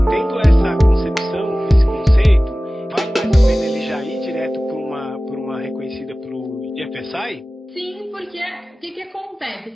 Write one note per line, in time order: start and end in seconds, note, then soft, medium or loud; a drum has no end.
0.00 0.41 F#3 medium
0.00 0.41 C#4 soft
0.00 0.41 F4 medium
0.00 0.46 A#4 loud
0.00 0.44 C#5 medium
0.00 3.30 D#5 medium
0.00 0.44 F5 medium
0.00 0.44 D#6 medium
0.07 0.63 A4 loud
0.44 3.29 F3 medium
0.44 3.29 C4 soft
0.44 3.30 E4 medium
0.44 3.31 C5 medium
0.44 3.31 E5 medium
0.44 3.31 D6 medium
0.44 kick loud
0.61 0.70 G4 medium
0.79 1.14 A4 medium
0.79 kick medium
1.15 1.33 A4 medium
1.15 finger snap loud
1.33 1.50 G4 medium
1.52 1.89 G4 medium
1.71 kick medium
1.88 2.93 A4 medium
2.07 kick medium
2.25 kick medium
2.97 snare medium
3.15 snare medium
3.24 7.64 A3 medium
3.30 6.99 C4 medium
3.30 7.67 G4 medium
3.30 6.99 G4 medium
3.30 6.99 A4 medium
3.30 6.99 E5 medium
3.30 6.99 G5 medium
3.30 kick medium
3.30 crash medium
3.37 7.70 B4 medium
3.44 7.74 C5 medium